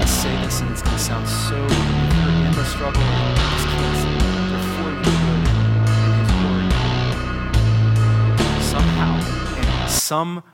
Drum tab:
CC |x-x-x-x-x-x-x-x-|x-x-x-x-x-x-x-x-|x-x-x-x-x-x-x-x-|
SD |--------o-------|--------o-------|--------o----o--|
BD |o---o-----o---o-|o---o-----o---o-|o---o-----o---o-|